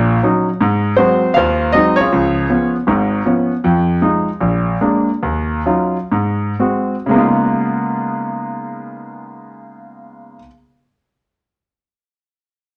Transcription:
0.00 0.17 A#1 medium
0.00 0.17 A#2 medium
0.23 0.48 F#3 medium
0.23 0.48 C#4 soft
0.23 0.49 D#4 medium
0.61 0.93 G#2 medium
0.97 1.24 F#3 medium
0.97 1.24 G#3 medium
0.97 1.33 C4 medium
0.97 1.33 F#4 medium
0.97 1.32 C5 medium
1.34 1.69 D#2 medium
1.34 1.72 F4 medium
1.34 1.72 C5 medium
1.34 1.70 F5 medium
1.72 1.99 F#3 medium
1.72 2.00 G#3 soft
1.72 2.00 C4 medium
1.72 1.98 D#5 medium
1.77 1.98 D#4 medium
1.96 2.69 C#5 loud
2.00 2.48 C#4 medium
2.00 2.71 F4 medium
2.00 2.71 G#4 medium
2.12 2.45 C#2 medium
2.12 2.45 F3 medium
2.49 2.75 F3 medium
2.49 2.75 B3 soft
2.49 2.75 C#4 medium
2.87 3.20 G#1 medium
2.87 3.20 G#2 medium
3.25 3.51 F3 medium
3.25 3.51 B3 soft
3.25 3.51 C#4 medium
3.64 3.97 F2 medium
3.64 3.97 F3 medium
4.01 4.27 F3 soft
4.01 4.28 G#3 soft
4.01 4.28 D#4 medium
4.40 4.75 A#1 medium
4.81 5.08 G#3 soft
4.81 5.08 A#3 soft
4.81 5.08 D4 medium
5.23 5.59 D#2 medium
5.66 5.96 F#3 soft
5.66 5.96 C#4 soft
5.66 5.96 D#4 soft
5.66 5.96 F4 medium
6.12 6.53 G#2 medium
6.59 6.94 G#3 soft
6.59 6.94 C4 soft
6.59 6.94 F#4 soft
7.06 10.35 C#3 medium
7.06 10.38 G#3 medium
7.11 10.40 A#3 medium
7.11 10.42 B3 medium
7.16 10.45 D#4 medium
7.16 10.47 F4 medium

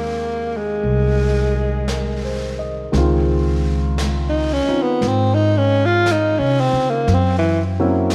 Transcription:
0.00 0.80 D#2 medium
0.00 2.91 D#3 soft
0.00 2.92 G#3 soft
0.00 0.59 A#3 medium
0.00 2.94 A#3 soft
0.00 2.93 C4 soft
0.00 2.97 G4 medium
0.57 2.64 G#3 medium
0.83 2.89 C2 medium
0.83 brush sweep soft
1.55 2.09 G#4 soft
1.88 2.56 A#4 soft
1.88 brush sweep soft
1.88 snare soft
1.88 hi-hat pedal medium
2.24 2.79 C5 soft
2.59 3.13 D#5 soft
2.92 4.63 C#2 medium
2.92 7.06 D#3 medium
2.92 7.07 G#3 soft
2.92 4.67 C4 soft
2.92 brush sweep soft
2.92 snare soft
2.97 4.69 F4 medium
3.98 brush sweep soft
3.98 snare soft
3.98 hi-hat pedal soft
4.29 4.54 D#4 medium
4.53 4.84 C#4 medium
4.68 7.08 C4 soft
4.68 7.08 D#4 soft
4.68 7.09 F4 soft
4.68 muted upright bass stroke soft
4.82 5.10 B3 medium
5.01 6.35 G#2 medium
5.01 brush sweep soft
5.01 snare soft
5.08 5.36 C4 medium
5.34 5.59 D#4 medium
5.58 5.87 C#4 medium
5.86 6.14 F4 medium
6.06 brush sweep soft
6.06 snare soft
6.06 hi-hat pedal medium
6.12 6.40 D#4 medium
6.38 6.71 C3 medium
6.38 6.62 C#4 medium
6.61 6.92 C4 medium
6.73 7.05 C#3 medium
6.90 7.16 A#3 medium
7.07 8.15 F#2 medium
7.07 brush sweep soft
7.07 snare soft
7.14 7.38 C4 medium
7.39 7.60 E3 medium
7.79 8.15 F#3 medium
7.79 8.15 A#3 soft
7.79 8.15 C4 soft
7.79 8.15 C#4 soft
7.79 8.15 E4 medium
8.10 brush sweep soft
8.10 snare soft
8.10 hi-hat pedal medium

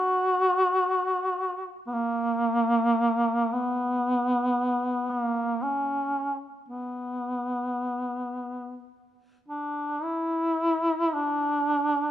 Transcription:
0.00 1.69 F#4 medium
1.87 1.95 B3 medium
1.94 3.55 A#3 medium
3.53 5.12 B3 medium
5.10 5.64 A#3 medium
5.63 6.43 C#4 medium
6.69 8.86 B3 medium
9.48 10.04 D4 medium
10.03 11.15 E4 medium
11.13 12.10 D4 medium

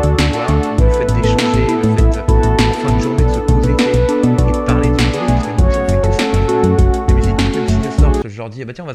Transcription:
0.00 0.15 D2 loud
0.00 0.26 D4 medium
0.00 0.26 F#4 medium
0.00 0.26 A4 medium
0.00 0.44 D5 loud
0.00 closed hi-hat medium
0.18 0.29 D2 medium
0.18 0.34 D4 medium
0.18 snare loud
0.18 closed hi-hat medium
0.33 0.71 D4 medium
0.33 0.71 F#4 medium
0.33 0.71 A4 loud
0.33 closed hi-hat medium
0.48 0.59 D2 loud
0.48 0.65 A3 medium
0.48 closed hi-hat medium
0.63 closed hi-hat soft
0.78 0.89 A1 loud
0.78 0.94 E3 medium
0.78 1.53 B3 medium
0.78 1.53 E4 medium
0.78 1.53 A4 medium
0.78 1.25 B4 loud
0.78 kick loud
0.78 closed hi-hat medium
0.94 closed hi-hat medium
1.09 1.19 A1 loud
1.09 1.25 A3 medium
1.09 closed hi-hat medium
1.23 1.34 A1 loud
1.23 1.37 A4 loud
1.23 closed hi-hat medium
1.38 1.54 B3 medium
1.38 1.94 A4 loud
1.38 snare loud
1.38 closed hi-hat medium
1.54 1.65 A1 medium
1.54 closed hi-hat medium
1.68 2.18 B3 medium
1.68 1.84 E4 medium
1.68 2.18 E4 medium
1.68 2.18 A4 medium
1.68 closed hi-hat medium
1.83 1.94 A2 loud
1.83 closed hi-hat medium
1.98 2.09 A1 loud
1.98 2.11 E4 medium
1.98 2.14 E5 medium
1.98 kick medium
1.98 closed hi-hat medium
2.14 closed hi-hat soft
2.28 2.39 A1 loud
2.28 2.66 B3 medium
2.28 2.66 E4 medium
2.28 2.44 E4 medium
2.28 2.66 F#4 medium
2.28 2.84 A4 medium
2.28 kick medium
2.28 closed hi-hat medium
2.43 2.55 A1 loud
2.43 closed hi-hat medium
2.58 2.70 A1 loud
2.58 2.74 B3 medium
2.58 snare loud
2.58 closed hi-hat medium
2.73 3.11 B3 medium
2.73 3.11 E4 medium
2.73 3.11 A4 medium
2.73 closed hi-hat medium
2.88 2.99 A1 loud
2.88 3.04 A3 medium
2.88 closed hi-hat medium
3.03 closed hi-hat medium
3.18 3.29 B1 loud
3.18 3.34 F#3 medium
3.18 3.93 B3 medium
3.18 3.93 D4 medium
3.18 3.65 A4 medium
3.18 3.93 A4 medium
3.18 kick loud
3.18 closed hi-hat medium
3.34 closed hi-hat medium
3.48 3.59 B1 loud
3.48 3.64 A3 medium
3.48 kick loud
3.48 closed hi-hat medium
3.63 3.74 B1 medium
3.63 3.77 B4 medium
3.63 closed hi-hat soft
3.78 3.94 B3 medium
3.78 4.39 B4 loud
3.78 snare loud
3.78 closed hi-hat medium
3.94 4.05 B1 loud
3.94 closed hi-hat medium
4.08 4.58 B3 medium
4.08 4.24 D4 medium
4.08 4.58 D4 medium
4.08 4.58 A4 medium
4.08 closed hi-hat medium
4.23 4.34 B2 loud
4.23 closed hi-hat medium
4.38 4.49 B1 loud
4.38 4.54 F#4 medium
4.38 5.28 D5 loud
4.38 kick medium
4.38 closed hi-hat medium
4.54 closed hi-hat soft
4.68 4.79 B1 loud
4.68 5.06 B3 medium
4.68 5.06 D4 medium
4.68 4.84 D4 medium
4.68 5.06 A4 medium
4.68 closed hi-hat medium
4.83 4.94 B1 medium
4.83 closed hi-hat medium
4.98 5.09 B1 loud
4.98 5.14 B3 medium
4.98 snare loud
4.98 closed hi-hat medium
5.13 5.51 B3 medium
5.13 5.51 D4 medium
5.13 5.51 G#4 loud
5.13 closed hi-hat medium
5.28 5.39 B1 loud
5.28 5.45 A3 medium
5.28 closed hi-hat medium
5.43 closed hi-hat soft
5.58 5.69 F#1 loud
5.58 5.74 F#3 medium
5.58 6.33 A3 medium
5.58 6.33 C#4 medium
5.58 6.33 F#4 medium
5.58 6.05 C#5 loud
5.58 kick loud
5.58 closed hi-hat medium
5.74 closed hi-hat medium
5.88 5.99 F#1 loud
5.88 6.04 A3 medium
5.88 closed hi-hat medium
6.03 6.14 F#1 loud
6.03 6.18 A4 loud
6.03 closed hi-hat soft
6.18 6.34 C#4 medium
6.18 6.80 A4 loud
6.18 snare loud
6.18 closed hi-hat medium
6.33 6.44 F#1 medium
6.33 closed hi-hat medium
6.48 6.98 A3 medium
6.48 6.98 C#4 medium
6.48 6.64 F#4 medium
6.48 6.98 F#4 medium
6.48 closed hi-hat medium
6.63 6.74 F#2 loud
6.63 closed hi-hat medium
6.78 6.89 F#1 loud
6.78 7.10 F#4 medium
6.78 6.94 F#5 medium
6.78 kick medium
6.78 closed hi-hat medium
6.94 closed hi-hat soft
7.08 7.19 F#1 loud
7.08 7.46 A3 medium
7.08 7.46 C#4 medium
7.08 7.24 F#4 medium
7.08 7.46 F#4 medium
7.08 7.68 A4 medium
7.08 kick medium
7.08 closed hi-hat medium
7.23 7.34 F#1 medium
7.23 closed hi-hat medium
7.38 7.49 F#1 loud
7.38 7.54 C#4 medium
7.38 snare loud
7.38 closed hi-hat medium
7.54 7.91 A3 medium
7.54 7.91 C#4 medium
7.54 7.91 F#4 medium
7.54 closed hi-hat medium
7.68 7.79 F#1 loud
7.68 7.84 A3 medium
7.68 closed hi-hat medium
7.83 closed hi-hat soft
7.98 8.09 D2 loud
7.98 8.14 F#3 medium
7.98 8.22 A3 medium
7.98 8.22 D4 medium
7.98 8.22 F#4 medium
7.98 8.22 G#4 loud
7.98 kick loud
7.98 closed hi-hat medium
8.14 closed hi-hat medium

